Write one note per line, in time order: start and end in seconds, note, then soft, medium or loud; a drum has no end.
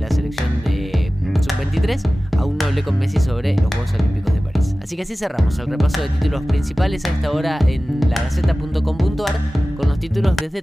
0.11 0.29 D3 loud
0.11 kick medium
0.38 0.57 D2 medium
0.38 finger snap loud
0.66 0.84 D3 loud
0.66 kick medium
0.94 1.23 G1 loud
0.94 kick loud
1.22 1.40 G2 medium
1.36 kick medium
1.50 1.59 G1 loud
1.50 finger snap loud
1.64 1.73 G1 loud
1.77 1.95 G2 loud
1.77 kick loud
2.05 2.23 G1 loud
2.05 kick loud
2.33 2.51 G2 loud
2.33 kick medium
2.60 2.79 G1 loud
2.60 finger snap loud
2.89 3.07 G2 loud
3.16 3.34 G1 loud
3.16 kick loud
3.44 3.62 G2 medium
3.58 kick loud
3.72 3.81 G1 loud
3.72 finger snap loud
3.86 3.95 G1 medium
3.99 4.18 G2 loud
3.99 kick loud
4.27 4.45 G1 loud
4.27 kick medium
4.55 4.73 G2 medium
4.55 kick medium
5.39 5.57 D2 loud
5.39 kick loud
5.66 5.84 D3 medium
5.80 kick loud
5.94 6.03 D2 loud
5.94 finger snap loud
6.08 6.17 D2 medium
6.22 6.51 D3 loud
6.22 kick medium
6.49 6.68 D2 loud
6.49 kick medium
6.78 6.96 D3 loud
6.78 kick loud
7.05 7.23 D2 loud
7.05 finger snap loud
7.33 7.51 D3 medium
7.61 7.79 D2 loud
7.61 kick loud
7.89 8.07 D3 loud
8.02 kick loud
8.16 8.25 D2 loud
8.16 finger snap loud
8.30 8.39 D2 medium
8.44 8.62 D3 loud
8.44 kick loud
8.72 8.90 D2 loud
9.00 9.18 D3 loud
9.00 kick medium
9.27 9.45 D2 loud
9.27 finger snap loud
9.55 9.73 D3 loud
9.55 kick medium
9.83 10.01 A1 loud
9.83 kick loud
10.11 10.29 A2 loud
10.24 kick loud
10.38 10.42 A1 loud
10.38 finger snap loud